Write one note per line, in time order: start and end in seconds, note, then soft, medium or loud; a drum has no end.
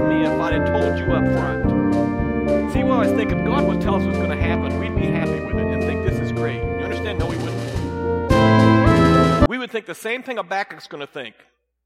0.00 0.42 D#2 medium
0.00 0.51 D#4 medium
0.00 0.48 G4 medium
0.00 1.59 C5 medium
0.24 0.34 D#4 soft
0.24 0.34 G4 soft
0.24 0.34 C5 soft
0.24 0.34 G5 soft
0.24 snare soft
0.50 0.98 F2 medium
0.50 1.03 D4 medium
0.50 1.59 A4 soft
0.50 concert bass drum medium
0.80 0.90 F4 soft
0.80 0.90 A4 soft
0.80 0.90 C5 soft
0.80 0.90 F5 soft
0.80 snare soft
1.06 1.54 C2 medium
1.06 1.59 C4 medium
1.06 concert bass drum medium
1.34 1.45 F4 soft
1.34 1.45 A4 soft
1.34 1.45 C5 soft
1.34 1.45 F5 soft
1.34 snare soft
1.62 2.09 G2 medium
1.62 2.42 A#3 medium
1.62 3.84 F4 medium
1.62 3.84 D5 medium
1.62 concert bass drum medium
1.90 2.00 F4 soft
1.90 2.01 G4 soft
1.90 2.01 D5 soft
1.90 snare soft
2.19 2.65 D2 medium
2.19 concert bass drum medium
2.46 2.72 D4 medium
2.46 2.56 F4 soft
2.46 2.56 G4 soft
2.46 2.56 D5 soft
2.46 snare soft
2.74 3.20 G2 medium
2.74 3.26 C4 medium
2.74 concert bass drum medium
3.01 3.11 F4 soft
3.01 3.11 G4 soft
3.01 3.11 D5 soft
3.01 3.12 D5 soft
3.01 snare soft
3.30 3.76 D2 medium
3.30 3.81 F3 medium
3.30 concert bass drum medium
3.57 3.67 F4 soft
3.57 3.67 G4 soft
3.57 3.67 D5 soft
3.57 snare soft
3.85 4.31 F2 medium
3.85 4.37 G3 medium
3.85 4.92 F4 soft
3.85 4.92 D5 soft
3.85 concert bass drum medium
4.12 4.22 F4 soft
4.12 4.22 A4 soft
4.12 4.23 D5 soft
4.12 snare soft
4.40 4.87 F2 soft
4.40 4.93 A3 medium
4.40 concert bass drum medium
4.67 4.78 F4 soft
4.67 4.78 A4 soft
4.67 4.78 D5 soft
4.67 snare soft
4.96 5.38 D#2 medium
4.96 5.35 G3 medium
4.96 6.07 G4 soft
4.96 6.07 D#5 soft
4.96 concert bass drum medium
5.23 5.34 G4 soft
5.23 5.34 A#4 soft
5.23 5.34 D#5 soft
5.23 snare soft
5.52 5.98 F2 soft
5.52 6.04 A3 medium
5.52 concert bass drum soft
5.79 5.90 F4 soft
5.79 5.89 G4 soft
5.79 5.90 D#5 soft
5.79 snare soft
6.06 6.53 A#2 soft
6.06 7.74 A#3 soft
6.06 7.98 F4 soft
6.06 8.02 D5 soft
6.06 concert bass drum medium
6.35 6.45 F4 soft
6.35 6.45 A#4 soft
6.35 6.46 D5 soft
6.35 snare soft
6.63 7.09 F2 soft
6.63 7.20 F3 soft
6.63 concert bass drum soft
6.91 7.01 F4 soft
6.91 7.01 A#4 soft
6.91 7.01 D5 soft
6.91 snare soft
7.19 7.65 A#2 soft
7.19 7.73 G3 soft
7.19 concert bass drum medium
7.19 snare soft
7.46 7.56 F4 soft
7.46 7.56 A#4 soft
7.46 7.56 D5 soft
7.73 8.21 F2 soft
7.73 8.25 A#3 medium
7.73 8.25 D4 medium
7.73 8.26 A#4 medium
7.73 concert bass drum soft
7.73 snare soft
8.03 8.13 F4 soft
8.03 8.13 A#4 soft
8.28 8.76 A2 medium
8.28 9.46 E3 medium
8.28 8.86 C4 medium
8.28 9.46 C4 medium
8.28 9.36 E4 medium
8.28 8.81 E4 medium
8.28 8.87 C5 loud
8.28 concert bass drum medium
8.28 snare medium
8.28 crash medium
8.57 8.67 E3 medium
8.57 8.67 A3 medium
8.57 8.67 C4 medium
8.57 snare medium
8.84 9.32 E2 medium
8.84 9.40 E4 medium
8.84 9.36 A4 medium
8.84 9.41 E5 loud
8.84 concert bass drum medium
8.84 snare medium
9.13 9.23 E3 medium
9.13 9.23 A3 medium
9.13 9.23 C4 medium
9.40 9.46 A2 medium
9.40 9.46 D4 medium
9.40 9.46 F4 medium
9.40 9.46 D5 loud
9.40 concert bass drum medium